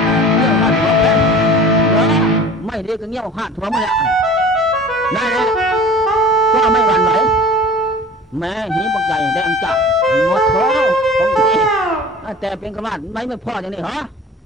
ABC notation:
X:1
M:4/4
L:1/16
Q:1/4=90
K:Amix
V:1 name="Harmonica"
g e g2 e8 z4 | z6 b a f e f e c B c B | A F A2 A12 | z4 g6 e2 =c2 A2 |
=c2 c2 A4 z8 |]
V:2 name="Distorted electric guitar"
[A,,E,A,CE]4 [A,,E,A,CE]8- [A,,E,A,CE]2 z2 | z16 | z16 | z16 |
z16 |]